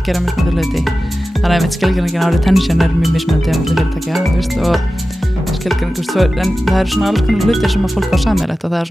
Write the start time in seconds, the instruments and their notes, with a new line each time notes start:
Already playing: analog synth bass B1
0.14 cabasa
0.28 cross-stick, cabasa
0.38 analog synth bass C#2, marimba C#4, kick, mid tom, cabasa
0.52 marimba C#4
0.62 analog synth bass G#1, marimba B3, cabasa
0.77 analog synth bass C#2, cabasa
0.87 marimba G#3, kick, cross-stick, cabasa
1.11 analog synth bass C#2, cabasa
1.25 cabasa
1.35 marimba G#4, kick, cabasa
1.49 mid tom
1.60 analog synth bass G#1, mid tom, cabasa
1.74 cabasa
1.84 marimba C#4, kick, cross-stick, cabasa
2.08 cabasa
2.21 marimba F#4, cross-stick, cabasa
2.32 analog synth bass C#2, marimba G#4, kick, mid tom, cabasa
2.46 marimba B3
2.56 analog synth bass G#1, marimba C#4, cabasa
2.70 analog synth bass C#2, cabasa
2.80 marimba C#4, kick, cross-stick, cabasa
3.05 analog synth bass C#2, marimba E4, cabasa
3.19 cabasa
3.29 marimba G#4, kick, mid tom, cabasa
3.43 analog synth bass B1, marimba B3
3.53 marimba C#4, mid tom, cabasa
3.67 analog synth bass E2, marimba E4, cabasa
3.77 marimba C#4, kick, cross-stick, cabasa
4.02 cabasa
4.15 marimba C#5, cross-stick, cabasa
4.26 analog synth bass B1, marimba B3, kick, mid tom, cabasa
4.39 marimba B3
4.50 analog synth bass F#1, marimba A3, cabasa
4.64 analog synth bass B1, cabasa
4.74 marimba F#3, kick, cross-stick, cabasa
4.98 analog synth bass B1, cabasa
5.12 cabasa
5.23 marimba F#4, kick, cabasa
5.36 mid tom
5.47 analog synth bass F#1, mid tom, cabasa
5.61 cabasa
5.71 marimba B3, kick, cross-stick, cabasa
5.95 cabasa
6.09 marimba D#4, cross-stick, cabasa
6.19 analog synth bass B1, marimba F#4, kick, mid tom, cabasa
6.33 marimba A3
6.43 analog synth bass F#1, marimba B3, cabasa
6.57 analog synth bass B1, cabasa
6.67 marimba B3, kick, cross-stick, cabasa
6.92 analog synth bass B1, marimba D#4, cabasa
7.06 cabasa
7.16 marimba F#4, kick, mid tom, cabasa
7.29 analog synth bass A1, marimba A3
7.40 analog synth bass A1, marimba D#4, mid tom, cabasa
7.54 analog synth bass B1, marimba F#4, cabasa
7.64 marimba F#4, kick, cross-stick, cabasa
7.89 cabasa
8.02 marimba B4, cross-stick, cabasa
8.13 marimba C#4, kick, mid tom, cabasa
8.27 marimba C#4
8.37 analog synth bass G#1, marimba B3, cabasa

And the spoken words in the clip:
að gera mismunandi hluti Mm -hmm. þannig að skilgjörningin á retention er mjög mismunandi að milli fyrirtækja veist, og skilgjörning en það eru svona alls konar hlutir sem að fólk á sammeilegt og það er